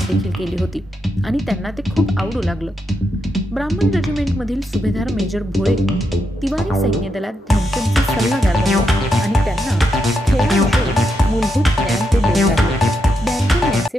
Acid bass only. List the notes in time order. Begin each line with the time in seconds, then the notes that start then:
0.01 G2
0.12 G2
0.24 G2
0.35 G3
0.47 G1
0.58 F2
1.04 G2
1.16 G2
1.27 G1
1.39 G1
1.50 G3
1.86 G2
1.96 G2
2.09 G2
2.20 G3
2.32 G1
2.43 F2
2.89 G2
3.01 G2
3.12 G1
3.24 G1
3.35 G3
3.70 G2
3.81 G2
3.93 G2
4.04 G3
4.16 G1
4.27 F2
4.73 G2
4.85 G2
4.96 G1
5.08 G1
5.20 G3
5.55 G2
5.66 G2
5.78 G2
5.89 G3
6.01 G1
6.12 F2
6.58 G2
6.70 G2
6.93 G3
7.50 G2
8.09 C3
8.20 A#2
8.43 G2
8.55 G#2
8.66 G3
8.78 G2
8.89 G2
9.01 C3
9.12 A#2
9.35 G2
9.93 C3
10.04 A#2
10.27 G2
10.39 G#2
10.50 G3
10.62 G2
10.73 G2
10.85 C3
10.96 A#2
11.20 G2
11.78 C3
11.89 A#2
12.12 G2
12.24 G#2
12.35 G3
12.47 G2
12.58 G2
12.70 C3
12.81 A#2
13.04 G2
13.62 C3
13.73 A#2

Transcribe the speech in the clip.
देखील केली होती आणि त्यांना ते खूप आवडू लागलं. ब्राह्मण रेजिमेंटमधील सुभेदार मेजर भोळे तिवारी सैन्यदलात ध्यानचंदचे सल्लागार बनले. आणि त्यांना खेळाविषयी मूलभूत ज्ञान ते देऊ लागले. ध्यानचंद यांचे